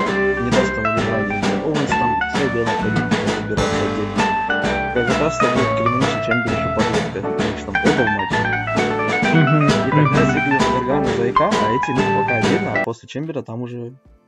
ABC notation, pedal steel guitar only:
X:1
M:4/4
L:1/16
Q:"Swing" 1/4=131
K:G
V:1 name="Pedal steel guitar"
d2 G2 c2 e2 d2 g2 z4 | a2 f2 d2 A2 B8 | z4 a2 f2 g2 f2 e2 _e2 | ^c2 d2 e2 =f2 e2 A2 z4 |
z3 g f g a _b a g f e f A d f | g f e _e =e G B d e f g a b2 z2 | z2 c'2 b2 _a2 =a2 g2 f2 e2 |]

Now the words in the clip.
ну, не даст там удержание сделать. Оуэнс там с Сайделом пойдет, типа, разбираться отдельно. Как, раз это будет к Elimination Chamber еще подводка, у них же там оба в матче. И тогда. Зиглер с Гаргана за ИК, а эти, ну, пока отдельно, а после Чембера там уже,